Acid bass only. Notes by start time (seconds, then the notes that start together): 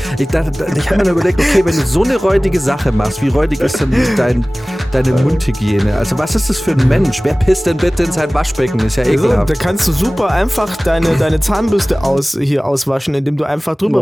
0.05 F#3
0.30 C#3
0.55 F#2
0.67 F#3
0.80 F#2
1.05 F#3
1.18 A2
1.30 F#2
1.68 F#2
1.80 F#2
1.93 E2
2.05 F#3
2.30 C#3
2.55 F#2
2.67 F#3
2.80 F#2
3.05 F#3
3.18 A2
3.30 F#2
3.67 F#2
3.80 F#2
3.93 E2
4.05 F#3
4.30 C#3
4.55 A2
4.67 F#3
4.80 F#2
5.05 G2
5.18 F#3
5.30 F#2
5.68 F#2
5.80 F#2
5.93 E2
6.05 F#3
6.18 F#2
6.30 C#3
6.67 F#3
6.80 F#2
7.05 F#3
7.18 A2
7.30 F#2
7.68 F#2
7.80 F#2
7.93 E2
8.05 F#3
8.18 F#2
8.30 C#3
8.68 F#3
8.80 F#2
9.05 F#3
9.18 A2
9.30 F#2
9.68 F#2
9.80 F#2
9.93 E2
10.05 F#3
10.18 F#2
10.30 C#3
10.67 F#3
10.80 F#2
11.05 F#3
11.18 A2
11.30 F#2
11.68 F#2
11.80 F#2
11.93 E2
12.05 F#3